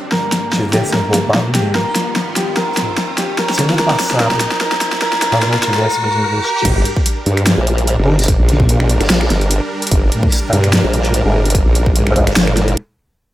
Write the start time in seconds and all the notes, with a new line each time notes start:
Already playing: D4, riser
0.12 G2 D3 A#3 A#4, snare
0.32 snare, closed hi-hat
0.53 snare
0.73 G4, snare, closed hi-hat
0.93 A#4, snare
1.14 snare, closed hi-hat
1.34 snare
1.55 G4, snare, closed hi-hat
1.75 D#3 F4 A#4, snare
1.96 snare, closed hi-hat
2.16 snare
2.36 G4, snare, closed hi-hat
2.57 A#4, snare
2.77 snare, closed hi-hat
2.98 snare
3.18 G4, snare, closed hi-hat
3.38 G#2 C4 A#4, snare
3.49 snare
3.59 snare, closed hi-hat
3.70 snare
3.79 A#4, snare
3.90 snare
4.00 snare, closed hi-hat
4.11 snare
4.20 A#4, snare
4.31 snare
4.40 snare, closed hi-hat
4.51 snare
4.61 A#4, snare
4.72 snare
4.81 snare, closed hi-hat
4.92 snare
5.02 D4 A#4, snare
5.13 snare
5.22 A#4, snare, closed hi-hat
5.33 snare
5.43 A#4, snare
5.54 snare
5.63 A#4, snare, closed hi-hat
5.74 snare
5.83 A#4
6.04 A#4
6.24 A#4
6.44 A#4
6.65 G1 G3 D4 A#4, kick, closed hi-hat, crash
6.85 closed hi-hat
6.96 kick
7.06 closed hi-hat
7.26 G2, closed hi-hat
7.37 finger snap, closed hi-hat
7.47 snare, closed hi-hat
7.58 A#1
7.67 closed hi-hat
7.78 closed hi-hat
7.87 closed hi-hat
7.99 G1
8.19 closed hi-hat
8.24 closed hi-hat
8.28 kick, closed hi-hat
8.39 A#1
8.49 closed hi-hat
8.60 kick
8.69 closed hi-hat
8.80 finger snap
8.89 closed hi-hat
9.01 G1, finger snap, closed hi-hat
9.10 A#1, snare, closed hi-hat
9.21 finger snap
9.30 G1, snare, closed hi-hat
9.41 closed hi-hat
9.51 closed hi-hat
9.82 closed hi-hat
9.87 closed hi-hat
9.91 G1, kick, closed hi-hat
10.12 closed hi-hat
10.23 kick
10.32 closed hi-hat
10.53 G2, closed hi-hat
10.64 finger snap, closed hi-hat
10.73 snare, closed hi-hat
10.84 A#1
10.94 closed hi-hat
11.05 closed hi-hat
11.14 closed hi-hat
11.25 G1
11.45 closed hi-hat
11.50 closed hi-hat
11.55 kick, closed hi-hat
11.66 A#1
11.75 closed hi-hat
11.86 kick
11.96 closed hi-hat
12.07 finger snap
12.16 kick, closed hi-hat
12.27 G1, finger snap, closed hi-hat
12.36 G1, snare, closed hi-hat
12.47 finger snap
12.57 snare, closed hi-hat
12.68 closed hi-hat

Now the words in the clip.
tivessem roubado menos, Sim. se no passado nós não tivéssemos investido 2 bilhões no estádio de futebol em Brasília,